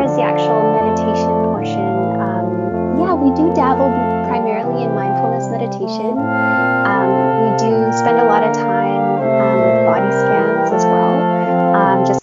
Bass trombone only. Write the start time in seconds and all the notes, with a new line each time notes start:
0.04 D3
0.80 F2
1.56 A2
2.71 F2
3.09 F2
4.64 C3
6.19 A2
6.56 A#2
6.95 C3
7.33 C3
7.70 A#2
8.08 E3
8.45 D3
9.21 C3
9.58 A#2
9.95 C3
10.33 E3
10.71 F3
11.46 F3
11.85 C3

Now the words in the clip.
as the actual meditation portion, um, yeah, we do dabble primarily in mindfulness meditation. Um, we do spend a lot of time um, with body scans as well. just